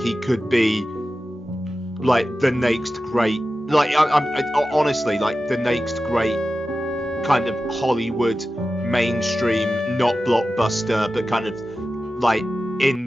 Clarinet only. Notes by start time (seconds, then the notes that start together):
Already playing: G#4
0.34 G4
0.40 F#4
1.99 G4
2.53 F#4
3.70 F#5
4.71 E5
5.20 D5
5.68 C#5
6.67 C#5
8.57 D5
10.06 B4
10.61 A4
11.76 F#4